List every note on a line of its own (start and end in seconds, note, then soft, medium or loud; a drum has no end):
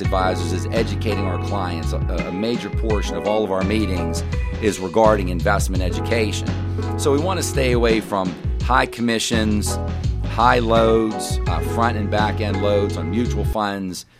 0.04 0.73 F#1 medium
0.04 13.53 F#4 medium
0.04 1.11 F#4 medium
0.04 kick loud
0.04 closed hi-hat medium
0.19 1.05 A3 medium
0.19 1.07 B3 medium
0.25 1.08 E4 medium
0.25 1.10 G#4 medium
0.40 closed hi-hat medium
0.76 1.80 F#1 medium
0.76 snare loud
0.76 closed hi-hat medium
1.07 2.85 A3 medium
1.07 2.87 B3 medium
1.12 2.89 E4 medium
1.12 2.19 F#4 medium
1.12 closed hi-hat medium
1.16 2.90 G#4 loud
1.47 closed hi-hat medium
1.83 2.00 C#2 medium
1.83 closed hi-hat medium
2.02 kick medium
2.18 2.86 G#4 loud
2.18 snare loud
2.18 closed hi-hat medium
2.54 snare medium
2.54 closed hi-hat medium
2.73 kick medium
2.90 3.26 B4 loud
2.90 kick loud
2.90 closed hi-hat medium
3.04 3.91 G#3 medium
3.04 3.92 B3 medium
3.11 3.94 D4 medium
3.11 3.95 F#4 medium
3.25 3.36 C#5 loud
3.25 closed hi-hat medium
3.61 4.65 E1 medium
3.61 4.33 D5 medium
3.61 snare loud
3.61 closed hi-hat medium
3.80 closed hi-hat soft
3.95 4.13 G#3 medium
3.95 4.14 B3 medium
3.95 4.15 D4 medium
3.95 closed hi-hat medium
3.99 4.16 G#4 loud
4.16 snare soft
4.32 5.36 B4 medium
4.32 kick loud
4.32 closed hi-hat medium
4.52 snare soft
4.68 open hi-hat medium
5.04 5.36 B1 medium
5.04 snare loud
5.04 closed hi-hat medium
5.39 5.57 D2 medium
5.39 closed hi-hat medium
5.58 kick medium
5.75 6.44 F#1 loud
5.75 kick loud
5.75 closed hi-hat medium
5.90 6.76 A3 medium
5.90 6.78 B3 medium
5.96 6.79 E4 medium
5.96 6.81 G#4 medium
6.11 closed hi-hat medium
6.47 7.51 F#1 medium
6.47 snare loud
6.47 closed hi-hat medium
6.78 8.57 A3 medium
6.78 8.59 B3 medium
6.82 8.60 E4 medium
6.82 closed hi-hat medium
6.88 8.62 G#4 loud
7.18 closed hi-hat medium
7.54 7.71 C#2 medium
7.54 closed hi-hat medium
7.73 kick medium
7.89 snare loud
7.89 closed hi-hat medium
8.25 snare medium
8.25 closed hi-hat medium
8.44 kick medium
8.60 kick medium
8.60 closed hi-hat medium
8.96 closed hi-hat medium
9.32 10.04 E1 medium
9.32 snare loud
9.32 closed hi-hat medium
9.51 closed hi-hat soft
9.66 9.85 G#3 loud
9.66 9.86 B3 medium
9.66 9.87 D4 medium
9.66 closed hi-hat medium
9.71 9.87 G#4 loud
9.88 snare soft
10.04 10.36 G#1 medium
10.04 kick loud
10.04 closed hi-hat medium
10.24 snare soft
10.40 10.72 G#1 medium
10.40 open hi-hat medium
10.75 10.93 B1 medium
10.75 11.43 F#4 medium
10.75 snare loud
10.75 closed hi-hat medium
11.09 11.28 G#3 medium
11.09 11.28 B3 medium
11.09 11.29 D4 medium
11.09 closed hi-hat medium
11.13 11.30 F#4 loud
11.30 kick medium
11.46 12.15 F#1 loud
11.46 12.53 G#4 medium
11.46 kick loud
11.46 closed hi-hat medium
11.61 12.48 A3 medium
11.61 12.49 B3 medium
11.68 12.51 E4 medium
11.68 12.52 G#4 medium
11.82 closed hi-hat medium
12.18 13.23 F#1 medium
12.18 snare loud
12.18 closed hi-hat medium
12.50 13.53 A3 medium
12.50 13.53 B3 medium
12.54 13.53 E4 medium
12.54 13.53 G#4 medium
12.54 closed hi-hat medium
12.59 13.53 G#4 loud
12.90 closed hi-hat medium
13.25 13.43 C#2 medium
13.25 closed hi-hat medium
13.44 kick medium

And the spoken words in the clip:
Advisors is educating our clients. A, a major portion of all of our meetings is regarding investment education. So we want to stay away from high commissions, high loads, uh, front and back end loads on mutual funds,